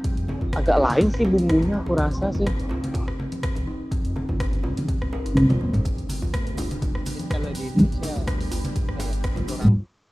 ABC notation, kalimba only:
X:1
M:4/4
L:1/16
Q:"Swing 16ths" 1/4=124
K:Cm
V:1 name="Kalimba"
G z C z C z E z C z C z G z C z | C z E z C z C z G z C z C z E z | C z C z G z C z C z B E C c C z | G z =B, z B, z D z B, z B, z G z B, z |
=B, z D z B, z B, z G z B, z B, z D z |]